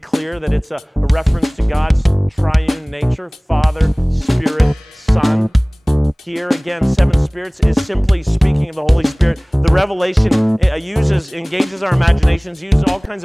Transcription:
0.13 snare, closed hi-hat
0.32 A1, closed hi-hat
0.47 A1, closed hi-hat
0.64 closed hi-hat
0.78 closed hi-hat
0.96 G1
1.10 kick, open hi-hat
1.26 F1, kick, snare
1.42 snare, closed hi-hat
1.59 A1, snare
1.73 F1, snare, closed hi-hat
1.90 F#1, kick
2.05 G1, kick, closed hi-hat
2.38 G1, closed hi-hat
2.54 kick
2.68 snare, closed hi-hat
2.86 B1, closed hi-hat
3.01 B1, closed hi-hat
3.32 closed hi-hat
3.50 A1
3.64 kick, open hi-hat
3.81 G1, kick, snare
3.98 F1
4.29 B1, snare
4.46 snare
4.60 D2, kick, crash
4.77 closed hi-hat
4.91 closed hi-hat
5.08 A2, kick, closed hi-hat
5.23 A2, snare
5.41 closed hi-hat
5.55 kick, closed hi-hat
5.73 closed hi-hat
5.87 D2, closed hi-hat
6.05 closed hi-hat
6.19 closed hi-hat
6.36 snare, closed hi-hat
6.51 snare
6.68 snare
6.81 C2, snare, closed hi-hat
6.99 C#2, kick, closed hi-hat
7.13 D2, kick, closed hi-hat
7.30 closed hi-hat
7.45 closed hi-hat
7.62 D2, kick, closed hi-hat
7.77 G1, snare
7.95 G1
8.09 kick, closed hi-hat
8.27 A1, closed hi-hat
8.41 D2, kick, closed hi-hat
8.59 closed hi-hat
8.73 closed hi-hat
8.89 C2, kick, snare, closed hi-hat
9.04 D2, snare
9.20 D2, kick, snare, closed hi-hat
9.36 snare, closed hi-hat
9.52 C#2, closed hi-hat
9.68 D2, kick, closed hi-hat
10.00 closed hi-hat
10.16 A2, kick, closed hi-hat
10.31 A2, snare
10.49 closed hi-hat
10.63 kick, closed hi-hat
10.80 closed hi-hat
10.96 D2, closed hi-hat
11.13 closed hi-hat
11.28 closed hi-hat
11.45 snare, closed hi-hat
11.60 snare
11.76 snare, closed hi-hat
11.91 C2, snare, closed hi-hat
12.08 C#2, kick, closed hi-hat
12.23 D2, kick, closed hi-hat
12.41 closed hi-hat
12.55 closed hi-hat
12.71 D2, kick, closed hi-hat
12.87 G1, snare

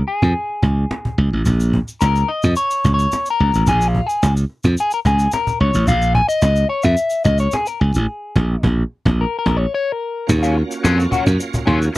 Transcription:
0.08 G#4, cajon slap
0.22 F2, cajon bass, cajon slap
0.35 cajon slap
0.49 cajon slap
0.63 C#2, cajon bass, cajon slap
0.91 cajon slap
1.05 cajon bass
1.18 C#2
1.33 A1
1.45 A#1, cajon bass, shaker
1.60 shaker
1.73 cajon bass
1.88 shaker
2.01 C#2 A#4, cajon slap, shaker
2.15 shaker
2.28 D#5, cajon slap
2.43 F2, cajon bass, cajon slap, shaker
2.56 C#5, cajon slap, shaker
2.71 cajon slap, shaker
2.84 C#2, cajon bass, cajon slap, shaker
2.94 C#5
2.99 shaker
3.12 cajon slap, shaker
3.26 cajon slap, shaker
3.30 A#4
3.40 C#2
3.54 A1, shaker
3.67 A#1 G#4, cajon bass, shaker
3.81 shaker
3.88 F4
3.94 cajon bass
4.06 G#4, shaker
4.23 C#2, cajon slap, shaker
4.37 shaker
4.50 cajon slap
4.64 F2, cajon bass, cajon slap, shaker
4.77 G#4, cajon slap, shaker
4.91 A#4, cajon slap, shaker
5.05 C#2 G#4, cajon bass, cajon slap, shaker
5.19 shaker
5.32 A#4, cajon slap, shaker
5.47 cajon bass, shaker
5.60 C#2 C#5
5.74 A1, shaker
5.87 A#1 F5, cajon bass, shaker
6.02 shaker
6.15 G#5, cajon bass
6.29 D#5, shaker
6.42 C#2, cajon slap, shaker
6.56 shaker
6.69 C#5, cajon slap
6.83 F2 E5, cajon bass, cajon slap, shaker
6.97 shaker
7.10 cajon slap, shaker
7.25 C#2 D#5, cajon bass, cajon slap, shaker
7.38 C#5, shaker
7.51 G#4, cajon slap, shaker
7.66 A#4, cajon slap, shaker
7.80 C#2 G#4
7.94 A1, shaker
8.36 A#1, cajon bass, cajon slap
8.63 A#1, cajon bass, cajon slap
9.05 A#1, cajon bass, cajon slap
9.21 A#4
9.39 A#4
9.46 A#1, cajon bass, cajon slap
9.57 C#5
9.74 C#5
9.92 A#4
10.27 D#2 A#3 C#4 F4 F#4, muted clean electric guitar stroke, cajon bass, shaker
10.43 F#3 C#4 F4, shaker
10.57 muted clean electric guitar stroke
10.71 muted clean electric guitar stroke, shaker
10.84 F2 F#3 C#4 F4, cajon slap, shaker
10.99 muted clean electric guitar stroke, shaker
11.11 F#3 C#4 F#4, cajon bass, cajon slap, shaker
11.26 F#2, muted clean electric guitar stroke, cajon bass, cajon slap, shaker
11.39 muted clean electric guitar stroke, cajon slap, shaker
11.54 muted clean electric guitar stroke, cajon bass, shaker
11.66 D#2 F#3 C#4 F4, cajon bass, cajon slap
11.80 muted clean electric guitar stroke, shaker
11.93 muted clean electric guitar stroke

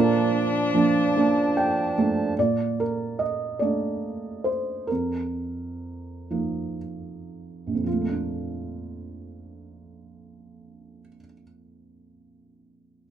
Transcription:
Already playing: A#2 F3 D4 F4 A#4 A5
0.74 F3 A#3 D4
1.16 A#3 D4
1.57 G5
1.98 A3 A#3 D4
2.39 A#2 D5
2.80 A#4
3.19 D#5
3.59 A3 A#3 D4 D5
4.44 C5
4.87 A#4
4.92 F2
6.30 F3 A#3 D#4
7.67 A#1
7.75 F2
7.84 F3 F4
7.93 A3
8.01 A#3
8.09 D4

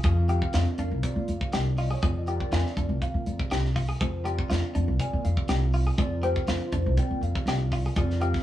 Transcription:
0.03 F2 C4 F4 G#4 A#4 F5, kick, closed hi-hat
0.28 C4 F4 G4 A#4 F5 G5, closed hi-hat
0.42 kick
0.53 F2 F4 D5, snare, closed hi-hat
0.78 F2 D4 F5, closed hi-hat
0.91 C2
1.03 C4 F4 A#4 D5, kick, closed hi-hat
1.16 A#2
1.28 F2, closed hi-hat
1.41 kick
1.53 C2 G4, snare, closed hi-hat
1.78 F4 D#5, open hi-hat
1.91 G#4 C#5
2.02 F2 C4 F4 G#4 A#4 D5, kick, closed hi-hat
2.18 D#5
2.27 C4 F4 G4 A#4 D5 F5, closed hi-hat
2.40 G5, kick
2.52 F2 F4 G#5, snare, closed hi-hat
2.66 F5, snare
2.77 F2 D4, kick, closed hi-hat
2.89 C2
3.01 C4 F4 A#4 F5, kick, closed hi-hat
3.14 A#2
3.26 F2 D5, closed hi-hat
3.39 kick
3.51 C2 G4, snare, closed hi-hat
3.65 snare
3.76 F4, kick, open hi-hat
3.89 G#4
4.00 F2 C4 F4 G#4 A#4 C5, kick, closed hi-hat
4.24 C4 F4 G4 A#4 D5, closed hi-hat
4.39 kick
4.50 F2 F4, snare, closed hi-hat
4.75 F2 D4, closed hi-hat
4.88 C2
4.99 C4 F4 A#4 D5 G#5, kick, closed hi-hat
5.13 A#2
5.25 F2 F5, closed hi-hat
5.37 kick
5.48 C2 G4, snare, closed hi-hat
5.73 F4, open hi-hat
5.87 G#4
5.98 F2 C4 F4 G#4 A#4 D5, kick, closed hi-hat
6.22 C4 F4 G4 A#4 C5, closed hi-hat
6.36 kick
6.47 F2 F4, snare, closed hi-hat
6.72 F2 D4, kick, closed hi-hat
6.86 C2
6.97 C4 F4 A#4 D5 G5, kick, closed hi-hat
7.11 A#2
7.21 F2 F5, closed hi-hat
7.35 kick
7.46 C2 G4, snare, closed hi-hat
7.72 F4, kick, open hi-hat
7.86 G#4
7.96 F2 C4 F4 G#4 A#4 D5, kick, closed hi-hat
8.10 snare
8.21 C4 F4 G4 A#4 F5, closed hi-hat
8.34 kick, snare

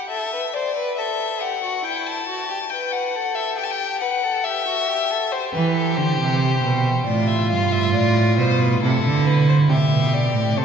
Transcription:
0.10 A4 E5
0.33 B4
0.54 C5 D5
0.76 B4
0.97 A4 E5
1.41 G4 F#5
1.63 F#4
1.84 E4 G5
2.07 A5
2.28 F#4
2.50 G4
2.70 B4 G5
2.92 F#5
3.16 A4
3.35 E5
3.57 G4 G5
3.64 A5
3.71 G5
4.01 B4 F#5
4.23 A4
4.44 G4 E5
4.67 F#4
4.88 G4
5.10 A4
5.32 G4 C5
5.54 E3 B4
5.75 A4
5.97 D3 C5
6.20 C3
6.64 B2
7.06 A2 F4 D5
7.28 E5
7.50 G2 F5
7.73 E5
7.94 A2 D5
8.39 B2 C5
8.60 B4
8.82 C3 E4 A4
9.05 D3
9.27 B4
9.49 C5
9.69 C3 G4 E5
9.92 B2
10.14 D5
10.36 A2
10.57 C3 A4 C5

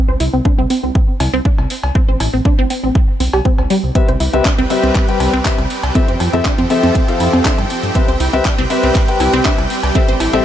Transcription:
0.08 C2 C5, high conga
0.20 C2 E4, open hi-hat
0.33 C2 C4
0.45 D4, kick, high conga
0.58 C2 C4
0.70 C4, open hi-hat
0.83 C2 C4, high conga
0.95 kick
1.20 C2 E4, open hi-hat, cowbell, high conga
1.33 C2 C4
1.45 D4, kick
1.58 C2, cowbell, high conga
1.70 open hi-hat
1.83 C2, cowbell
1.95 C4, kick
2.08 A1 C5, high conga
2.20 A1 E4, open hi-hat, cowbell
2.33 A1 C4
2.45 D4, kick, high conga
2.58 A1 C4
2.70 C4, open hi-hat
2.83 A1 C4, high conga
2.95 kick
3.20 B1 C4, open hi-hat, high conga
3.33 B1 G4, cowbell
3.45 C4, kick
3.58 C2 C4, cowbell, high conga
3.70 G3, open hi-hat
3.83 C2
3.95 G3 C4 G4 B4 E5 G5, kick, closed hi-hat
4.08 C2 C5, closed hi-hat, high conga
4.20 C2 E4, open hi-hat
4.33 C2 G3 C4 B4 E5, closed hi-hat
4.45 D4, kick, clap, closed hi-hat, high conga
4.58 C2 C4, closed hi-hat
4.70 G3 C4 B4 E5, open hi-hat
4.83 C2 C4, closed hi-hat, high conga
4.95 kick, clap, closed hi-hat
5.08 G3 C4 B4 G5, closed hi-hat
5.20 C2 E4, open hi-hat, cowbell, high conga
5.33 C2 C4, closed hi-hat
5.45 G3 C4 D4 B4 E5, kick, clap, closed hi-hat
5.58 C2, closed hi-hat, cowbell, high conga
5.70 open hi-hat
5.83 C2, closed hi-hat, cowbell
5.95 F3 C4 A4 E5, kick, closed hi-hat
6.08 F2 C5, closed hi-hat, high conga
6.20 F2 F4, open hi-hat, cowbell
6.33 F2 F3 C4 A4 E5, closed hi-hat
6.45 D4, kick, clap, closed hi-hat, high conga
6.58 F2 C4, closed hi-hat
6.70 F3 C4 A4 E5, open hi-hat
6.83 F2 C4, closed hi-hat, high conga
6.95 kick, closed hi-hat
7.08 F3 C4 A4 F5, closed hi-hat
7.20 F2 E4, open hi-hat, high conga
7.33 F2 C4, closed hi-hat, cowbell
7.45 F3 C4 D4 A4 E5, kick, clap, closed hi-hat
7.58 G2, closed hi-hat, cowbell, high conga
7.70 open hi-hat
7.83 G2, closed hi-hat
7.95 G3 C4 B4 E5, kick, closed hi-hat
8.08 C2 C5, closed hi-hat, high conga
8.20 C2 E4, open hi-hat
8.33 C2 G3 C4 B4 E5, closed hi-hat
8.45 D4, kick, clap, closed hi-hat, high conga
8.58 C2 C4, closed hi-hat
8.70 G3 C4 B4 E5, open hi-hat
8.83 C2 C4, closed hi-hat, high conga
8.95 kick, clap, closed hi-hat
9.08 G3 C4 B4 G5, closed hi-hat
9.20 C2 E4, open hi-hat, cowbell, high conga
9.33 C2 C4, closed hi-hat
9.45 G3 C4 D4 B4 E5, kick, clap, closed hi-hat
9.58 C2, closed hi-hat, cowbell, high conga
9.70 open hi-hat
9.83 C2, closed hi-hat, cowbell
9.95 G3 C4 A4 E5, kick, closed hi-hat
10.08 A1 C5, closed hi-hat, high conga
10.20 A1 E4, open hi-hat, cowbell
10.33 A1 G3 C4 A4 E5, closed hi-hat

